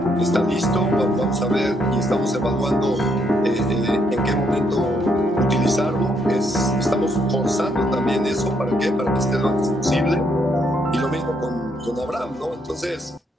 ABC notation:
X:1
M:4/4
L:1/8
Q:"Swing" 1/4=203
K:Flyd
V:1 name="Grand piano"
[F,,F,]2 [_A,_EFG] z C,,2 [A,EFG] z | C,,2 [_A,_EFG] z C,,2 [A,EFG] z | [C,,C,]2 [_A,_EFG] z C,,2 [A,EFG] z | C,,2 [_A,_EFG] z C,,2 [A,EFG] z |
[F,,F,]2 [_A,_EFG] z [C,,C,]2 [A,EFG] z | C,,2 [_A,_EFG] z C,,2 [A,EFG] z | C,,2 [_A,_EFG] z [C,,C,]2 [A,EFG] z | C,,2 [_A,_EFG] z [C,,C,]2 [A,EFG] z |
z2 [GBdfac'e'g']6- | [GBdfac'e'g']8 |]
V:2 name="Grand piano" clef=bass
z8 | z8 | z8 | z8 |
z8 | z8 | z8 | z8 |
[D,,D,E,F,C]8- | [D,,D,E,F,C]8 |]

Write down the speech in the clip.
está listo, vamos a ver y estamos evaluando eh, eh, en qué momento utilizarlo. Es, estamos forzando también eso, ¿para qué? Para que esté lo antes posible. Y lo mismo con, con Abraham, ¿no? Entonces,